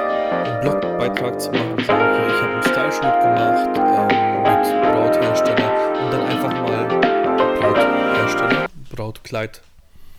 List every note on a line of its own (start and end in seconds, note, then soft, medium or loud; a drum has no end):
0.00 1.92 G3 medium
0.00 1.93 A#3 medium
0.00 1.91 D#4 medium
0.00 1.92 D5 medium
0.00 0.40 D#5 medium
0.00 1.92 F5 loud
0.00 1.92 G5 loud
0.07 0.17 F2 soft
0.07 open hi-hat medium
0.07 shaker soft
0.31 0.43 F2 medium
0.31 shaker soft
0.45 closed hi-hat medium
0.45 shaker medium
0.66 0.79 G2 medium
0.66 kick medium
0.66 shaker soft
0.82 1.03 F2 medium
0.82 kick medium
0.82 closed hi-hat medium
1.04 1.16 G2 medium
1.04 shaker soft
1.17 1.51 G1 medium
1.17 finger snap medium
1.17 shaker medium
1.40 shaker soft
1.53 1.75 A1 medium
1.53 snare medium
1.53 shaker soft
1.77 snare medium
1.77 shaker soft
1.89 2.60 G#1 loud
1.89 3.29 G#3 medium
1.89 4.80 G#3 medium
1.89 4.80 C4 medium
1.89 3.30 C4 medium
1.89 3.30 D#4 medium
1.89 4.80 F4 medium
1.89 3.31 F4 medium
1.89 kick loud
1.89 closed hi-hat loud
1.89 shaker medium
1.93 2.00 A4 medium
2.00 3.35 A#4 loud
2.13 shaker soft
2.27 snare soft
2.27 closed hi-hat medium
2.50 shaker soft
2.64 2.82 C5 medium
2.64 finger snap medium
2.64 snare loud
2.64 closed hi-hat medium
2.64 shaker medium
2.87 shaker medium
3.01 3.10 A#1 soft
3.01 3.77 F5 loud
3.01 closed hi-hat medium
3.23 3.57 A#1 medium
3.23 shaker soft
3.36 kick medium
3.36 closed hi-hat medium
3.36 shaker medium
3.60 shaker medium
3.75 3.96 G#1 loud
3.75 4.43 G5 loud
3.75 kick medium
3.75 closed hi-hat medium
3.97 4.09 G#2 medium
3.97 shaker medium
4.10 finger snap medium
4.10 snare loud
4.10 closed hi-hat medium
4.10 shaker medium
4.32 4.46 C2 loud
4.32 shaker medium
4.44 4.81 G#3 medium
4.44 4.81 C4 medium
4.44 4.82 D#4 medium
4.44 4.82 F4 medium
4.44 4.48 G5 medium
4.44 kick medium
4.44 closed hi-hat medium
4.48 4.81 F#1 loud
4.48 4.83 G#4 medium
4.48 4.86 F5 loud
4.70 closed hi-hat soft
4.70 shaker soft
4.82 5.53 F1 loud
4.82 7.73 F3 medium
4.82 6.22 G3 medium
4.82 6.22 C4 medium
4.82 7.73 D#4 medium
4.82 6.23 D#4 medium
4.82 6.23 F4 medium
4.82 8.66 G4 medium
4.82 7.73 A4 medium
4.82 kick loud
4.82 closed hi-hat medium
4.82 shaker medium
4.86 6.24 A4 medium
4.86 5.91 D#5 medium
5.06 shaker soft
5.20 snare soft
5.20 closed hi-hat medium
5.43 snare soft
5.43 shaker soft
5.57 finger snap medium
5.57 snare loud
5.57 closed hi-hat medium
5.57 shaker medium
5.79 shaker medium
5.94 6.03 G1 soft
5.94 open hi-hat medium
6.16 6.50 G1 loud
6.16 shaker soft
6.30 closed hi-hat loud
6.30 shaker medium
6.51 kick loud
6.51 snare soft
6.51 shaker medium
6.67 6.88 A1 medium
6.67 kick medium
6.67 closed hi-hat medium
6.89 7.02 F2 medium
6.89 7.02 G4 medium
6.89 closed hi-hat medium
6.89 shaker medium
7.02 7.13 F1 soft
7.02 7.25 A3 medium
7.02 7.25 F4 medium
7.02 finger snap medium
7.02 snare loud
7.02 closed hi-hat medium
7.02 shaker medium
7.24 7.37 F1 loud
7.24 7.39 C4 medium
7.24 7.39 A4 medium
7.24 kick loud
7.24 shaker medium
7.38 7.62 D#4 medium
7.38 7.61 C5 medium
7.38 closed hi-hat medium
7.62 7.74 B1 loud
7.62 7.98 G4 medium
7.62 7.98 D#5 medium
7.62 kick loud
7.62 closed hi-hat soft
7.62 shaker medium
7.74 8.45 A#1 loud
7.74 8.66 G3 medium
7.74 8.66 A#3 medium
7.74 8.66 C4 medium
7.74 8.66 C4 loud
7.74 8.66 D4 medium
7.74 8.66 F4 medium
7.74 kick loud
7.74 closed hi-hat loud
7.74 shaker medium
7.79 8.66 A#4 loud
7.99 shaker soft
8.13 snare soft
8.13 closed hi-hat medium
8.36 shaker soft
8.50 8.66 C5 medium
8.50 finger snap medium
8.50 finger snap loud
8.50 snare loud
8.50 closed hi-hat medium
8.50 shaker medium